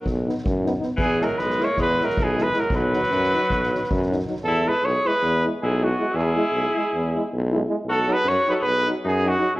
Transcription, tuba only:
0.05 B1
0.45 F#2
0.98 E2
1.39 B1
1.77 E2
2.17 B1
2.72 B1
3.10 F#2
3.51 B1
3.91 F#2
4.43 E2
4.83 B1
5.23 E2
5.63 B1
6.14 E2
6.52 B1
6.93 E2
7.33 B1
7.85 B1
8.24 F#2
8.64 B1
9.05 F#2
9.56 C#2

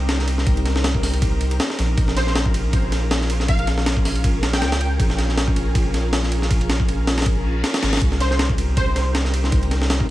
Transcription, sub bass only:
Already playing: C2
0.47 C2
1.79 A#1
1.98 A#1
3.48 A#1
4.62 C#2
5.00 A#1
6.51 A#1
7.83 G#1
8.02 C2
9.52 C2

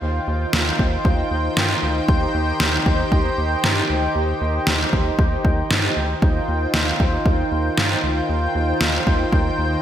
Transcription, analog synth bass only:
0.02 D#2
0.27 D#2
0.53 D#2
0.79 D#2
1.05 D#2
1.31 D#2
1.57 G2
1.83 D2
2.09 D#2
2.34 D#2
2.60 D#2
2.86 D#2
3.12 D#2
3.38 D#2
3.64 G2
3.90 D2
4.15 D#2
4.41 D#2
4.67 D#2
4.93 D#2
5.19 D#2
5.45 D#2
5.71 G2
5.97 D2
6.22 D#2
6.48 D#2
6.74 D#2
7.00 D#2
7.26 D#2
7.52 D#2
7.78 G2
8.03 D2
8.29 D#2
8.55 D#2
8.81 D#2
9.07 D#2
9.33 D#2
9.58 D#2

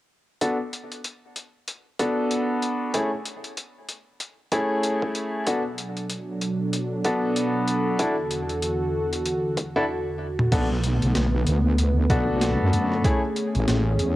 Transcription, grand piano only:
0.41 B3 D4 F#4 A4
1.99 B3 D4 F#4 A4
2.94 A3 C#4 E4 G#4
4.52 A3 C#4 E4 G#4
5.47 B3 D4 F#4 A4
7.05 B3 D4 F#4 A4
7.99 D4 E4 F#4 A4
9.76 D4 E4 F#4 A4
10.52 B3 D4 F#4 A4
12.10 B3 D4 F#4 A4
13.05 A3 C#4 E4 G#4

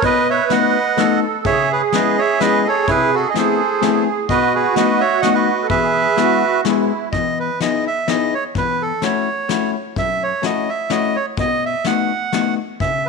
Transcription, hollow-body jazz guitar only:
0.04 B2
0.50 A3 B3 D#4 F#4
0.97 A3 B3 D#4 F#4
1.46 C#3
1.93 G#3 B3 C#4 E4
2.40 G#3 B3 C#4 E4
2.88 C3
3.34 A3 B3 C4 E4
3.82 A3 B3 C4 E4
4.30 B2
4.76 A3 B3 D#4 F#4
5.24 A3 B3 D#4 F#4
5.71 E2
6.17 G#3 B3 E4 G#4
6.65 G#3 B3 E4 G#4
7.14 E2
7.61 B3 D#4 E4 G#4
8.08 B3 D#4 E4 G#4
8.56 E2
9.02 A3 C#4 E4 F#4
9.49 A3 C#4 E4 F#4
9.97 F#2
10.42 A3 C#4 E4 F#4
10.90 A3 C#4 E4 F#4
11.39 B2
11.86 A3 B3 D#4 F#4
12.33 A3 B3 D#4 F#4
12.80 C#3

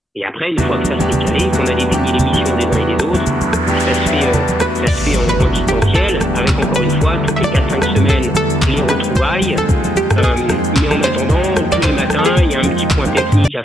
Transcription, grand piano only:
0.57 E2 G3 A3 B3 D4 F#4
0.99 E2 G3 A3 B3 D4 G4
1.52 E2 G3 A3 B3 D4 F#4
1.91 E2 G3 A3 B3 D4 G4
2.33 E2 G3 A3 B3 D4 F#4
2.71 E2 G3 A3 B3 D4 F#4
3.13 E2 G3 A3 B3 D4 F#4
3.67 E2 G3 A3 B3 D4 G4
4.07 C#5 E5
4.16 F#5
4.22 B4 D5
4.34 A5
4.48 G4 B4
4.59 E2 G3 A3 B3 D4 F#4 B5
4.86 E2 G3 A3 B3 D4 F#4
5.27 E2 G3 A3 B3 D4 F#4
5.39 E2 G3 A3 B3 D4 F#4
6.20 E2 G3 A3 B3 D4 G4
6.61 E2 G3 A3 B3 D4 G4
7.00 E2 G3 A3 B3 D4 A4
7.42 E2 G3 A3 B3 D4 A4
7.54 E2 G3 A3 B3 D4 F4
7.63 F#4
8.34 E2 G3 A3 B3 D4 A4
8.75 E2 G3 A3 B3 D4 G4
8.87 F2 G3 A#3 C4 D#4 G4
8.94 G#3
9.56 F2 G#3 A#3 C4 D#4 G#4
9.68 F2 G3 A#3 C4 D#4 F4
9.75 G#3
10.48 F2 G#3 A#3 C4 D#4 G#4
10.90 F2 G#3 A#3 C4 D#4 G4
11.29 F2 G#3 A#3 C4 D#4 G4
11.70 F2 G#3 A#3 C4 D#4 A#4
11.82 F2 G#3 A#3 C4 D#4 G4
12.63 F2 G#3 A#3 C4 D#4 F4
13.04 F2 G#3 A#3 C4 D#4 G4
13.43 E2 G3 A3 B3

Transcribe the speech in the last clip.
Et après, une fois que ça s'est calé, qu'on a défini les missions des uns et des autres, ça se fait, ça se fait en, en distanciel, avec encore une fois toutes les 4-5 semaines les retrouvailles, euh, mais en attendant, tous les matins, il y a un petit point technique à